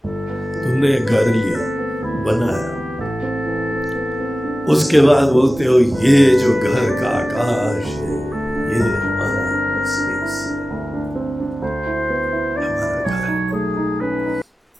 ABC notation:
X:1
M:6/8
L:1/16
Q:3/8=42
K:G
V:1 name="Clarinet"
A4 B2 A2 E2 G2 | A8- A2 z2 | B4 d2 B2 F2 A2 | _B8- B2 z2 |
c4 d2 ^c2 _A2 B2 |]
V:2 name="Grand piano"
G,,, B, E, B, A, B, C B, D,, B, E, B, | A,,, C E, C B, C D C E,, C E, C | G,,, D A, D C D E D D,, D A, D | G,,, D C D C D E D D,, D C D |
D,, E B, E D E B,,, ^D A, D ^C D |]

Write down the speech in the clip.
तुमने घर लिया, बनाया। उसके बाद बोलते हो, ये जो घर का आकाश है, ये हमारा अपना स्पेस है हमारा घर है।